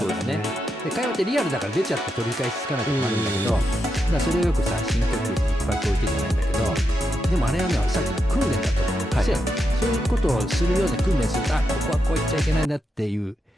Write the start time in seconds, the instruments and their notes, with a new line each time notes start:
Already playing: analog synth bass F#1, analog synth pad A4 F#5 E6, riser
0.09 clean electric guitar A3 C#4 E4 F#4, supersaw synth A3 C#4 E4 F#4 F#5, closed hi-hat
0.21 analog synth bass F#1, kick, snare, closed hi-hat
0.33 closed hi-hat
0.44 analog synth bass F#1, clean electric guitar A3 C#4 E4 A4, supersaw synth A3 C#4 E4 F#4 C#5, snare, open hi-hat
0.56 closed hi-hat
0.67 analog synth bass F#1, clean electric guitar A3 C#4 E4 F#4, supersaw synth A3 C#4 E4 F#4 C#5, kick, snare, closed hi-hat
0.80 closed hi-hat
0.91 analog synth bass F#1, snare, open hi-hat
1.02 clean electric guitar A3 C#4 E4 F#4, supersaw synth A3 C#4 E4 F#4 F#5, closed hi-hat
1.15 analog synth bass F#1, kick, snare, closed hi-hat
1.37 analog synth bass F#1, clean electric guitar A3 C#4 E4 A4, supersaw synth A3 C#4 E4 F#4 C#5, snare, open hi-hat
1.50 closed hi-hat
1.61 analog synth bass B1, clean electric guitar A3 C#4 E4 F#4, supersaw synth A3 C#4 E4 F#4 C#5, analog synth pad B4 A5 D6, kick, snare, closed hi-hat
1.73 snare, closed hi-hat
1.85 analog synth bass B1, snare, open hi-hat
1.96 clean electric guitar A3 C#4 E4 F#4, supersaw synth A3 C#4 E4 F#4 F#5, snare, closed hi-hat
2.08 analog synth bass B1, clean electric guitar A3 C#4 E4 F#4, supersaw synth A3 C#4 E4 F#4 C#5, kick, snare, closed hi-hat
2.20 snare, closed hi-hat
2.32 analog synth bass B1, snare, open hi-hat
2.43 clean electric guitar A3 C#4 E4 F#4, supersaw synth A3 C#4 E4 F#4 F#5, snare, closed hi-hat
2.55 supersaw synth A3 C#4 E4 F#4 C#5, reverse cymbal
2.79 supersaw synth A3 C#4 E4 F#4 C#5
3.02 supersaw synth A3 C#4 E4 F#4 C#5
3.26 supersaw synth A3 C#4 E4 F#4 C#5
3.49 analog synth bass A1, analog synth pad A3 B3 C#4, supersaw synth B3 C#4 E4 A4 C#5, digital synth lead C#5, kick, closed hi-hat, crash, impact, shaker
3.61 closed hi-hat, shaker
3.73 analog synth bass A1, open hi-hat
3.84 supersaw synth B3 C#4 E4 A4 F#5, digital synth lead F#5, closed hi-hat, shaker
3.96 analog synth bass A1, kick, clap, closed hi-hat, shaker
4.08 closed hi-hat, shaker
4.19 analog synth bass A1, supersaw synth B3 C#4 E4 A4 C#5, digital synth lead C#5, open hi-hat
4.31 closed hi-hat, shaker
4.43 analog synth bass A1, kick, closed hi-hat, shaker
4.55 open hi-hat, shaker
4.66 analog synth bass A1, supersaw synth B3 C#4 E4 A4 C#5, digital synth lead C#5, open hi-hat
4.78 closed hi-hat, shaker
4.90 analog synth bass A1, kick, clap, closed hi-hat, shaker
5.01 supersaw synth B3 C#4 E4 A4 C#5, digital synth lead C#5, shaker
5.13 analog synth bass A2, cross-stick, open hi-hat
5.25 cross-stick, closed hi-hat, shaker
5.36 analog synth bass C#2, analog synth pad C#3 G#3 E4, supersaw synth E4 G#4 C#5, digital synth lead C#5, kick, closed hi-hat, shaker
5.48 closed hi-hat, shaker
5.60 analog synth bass C#2, open hi-hat
5.72 supersaw synth E4 G#4 F#5, digital synth lead F#5, closed hi-hat, shaker
5.83 analog synth bass C#2, kick, clap, closed hi-hat, shaker
5.95 closed hi-hat, shaker
6.07 analog synth bass C#2, supersaw synth E4 G#4 C#5, digital synth lead C#5, open hi-hat
6.19 closed hi-hat, shaker
6.30 analog synth bass C#2, kick, closed hi-hat, shaker
6.42 cross-stick, closed hi-hat, shaker
6.54 analog synth bass C#2, supersaw synth E4 G#4 C#5, digital synth lead C#5, open hi-hat
6.66 closed hi-hat, shaker
6.77 analog synth bass C#2, kick, clap, closed hi-hat, shaker
6.89 supersaw synth E4 G#4 C#5, digital synth lead C#5, shaker
7.01 analog synth bass G#1, open hi-hat
7.12 closed hi-hat, shaker
7.24 analog synth bass F#1, analog synth pad F#3 A4, supersaw synth A3 C#4 E4 F#4 C#5, digital synth lead C#5, kick, closed hi-hat, shaker
7.36 closed hi-hat, shaker
7.48 analog synth bass F#1, open hi-hat
7.59 supersaw synth A3 C#4 E4 F#4 F#5, digital synth lead F#5, closed hi-hat, shaker
7.71 analog synth bass F#1, kick, clap, closed hi-hat, shaker
7.83 closed hi-hat, shaker
7.94 analog synth bass F#1, supersaw synth A3 C#4 E4 F#4 C#5, digital synth lead C#5, open hi-hat
8.06 closed hi-hat, shaker
8.18 analog synth bass F#1, kick, closed hi-hat, shaker
8.30 open hi-hat, shaker
8.41 analog synth bass F#1, supersaw synth A3 C#4 E4 F#4 C#5, digital synth lead C#5, open hi-hat
8.53 closed hi-hat, shaker
8.65 analog synth bass F#1, kick, clap, closed hi-hat, shaker
8.76 supersaw synth A3 C#4 E4 F#4 C#5, digital synth lead C#5, shaker
8.88 analog synth bass F#2, cross-stick, open hi-hat
9.00 cross-stick, closed hi-hat, shaker
9.11 analog synth bass B1, analog synth pad D3 A3 B3, supersaw synth A3 B3 D4 F#4 B4, digital synth lead B4, kick, closed hi-hat, shaker
9.23 closed hi-hat, shaker
9.35 analog synth bass B1, open hi-hat
9.47 supersaw synth A3 B3 D4 F#4 D5, digital synth lead D5, closed hi-hat, shaker
9.58 analog synth bass B1, kick, clap, closed hi-hat, shaker
9.70 closed hi-hat, shaker
9.82 analog synth bass B1, supersaw synth A3 B3 D4 F#4 B4, digital synth lead B4, open hi-hat
9.94 closed hi-hat, shaker
10.05 analog synth bass B1, kick, closed hi-hat, shaker
10.17 cross-stick, closed hi-hat, shaker
10.29 analog synth bass B1, open hi-hat
10.40 closed hi-hat, shaker
10.52 analog synth bass B1, supersaw synth A3 B3 D4 F#4 C#5, digital synth lead C#5, kick, clap, closed hi-hat, shaker
10.64 shaker
10.76 analog synth bass F#1, open hi-hat
10.87 closed hi-hat, shaker
10.99 analog synth bass A1, analog synth pad C#3, supersaw synth B3 C#4 E4 A4 C#5, digital synth lead C#5, kick, closed hi-hat, shaker
11.11 closed hi-hat, shaker
11.22 analog synth bass A1, open hi-hat
11.34 supersaw synth B3 C#4 E4 A4 F#5, digital synth lead F#5, closed hi-hat, shaker
11.46 analog synth bass A1, kick, clap, closed hi-hat, shaker
11.58 closed hi-hat, shaker
11.69 analog synth bass A1, supersaw synth B3 C#4 E4 A4 C#5, digital synth lead C#5, open hi-hat
11.81 closed hi-hat, shaker
11.93 analog synth bass A1, kick, closed hi-hat, shaker
12.05 open hi-hat, shaker
12.16 analog synth bass A1, supersaw synth B3 C#4 E4 A4 C#5, digital synth lead C#5, open hi-hat
12.28 closed hi-hat, shaker
12.40 analog synth bass A1, kick, clap, closed hi-hat, shaker
12.51 supersaw synth B3 C#4 E4 A4 C#5, digital synth lead C#5, shaker